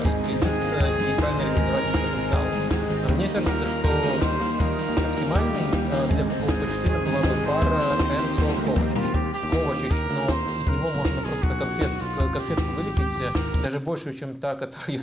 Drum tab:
RD |x---x---x---x---|x---x---x---x---|x---x---x---x---|x---x---x---x---|
HH |p-o-p-o-p-o-p-o-|p-o-p-o-p-o---o-|p-o---o-p-o---o-|--o---o-p-o---o-|
SD |----o-------o---|----o-------o---|----o-------o---|----o-------o---|
T1 |----------------|----------------|----------------|----------------|
T2 |----------------|----------------|----------------|----------------|
FT |----------------|----------------|----------------|----------------|
BD |o---o---o---o---|o---o---o---o---|o---o---o---o---|o---o---o---o---|

RD |x---x---x---x---|x---x-----------|----------------|----------------|
HH |p-o---o---o-p-o-|p-o---o---------|x-o-x-o-x-o-x-o-|x-o-x-o-x-o---o-|
SD |----o-------o---|----o---oo------|----o-------o---|----o-------o---|
T1 |----------------|-----------o----|----------------|----------------|
T2 |----------------|------------o---|----------------|----------------|
FT |----------------|--------------oo|----------------|----------------|
BD |o---o---o---o---|o---o---o---o---|o---o---o---o---|o---o---o---o---|

RD |----------------|
HH |x-o-x-o-x-o-x-o-|
SD |----o-------o---|
T1 |----------------|
T2 |----------------|
FT |----------------|
BD |o---o---o---o-o-|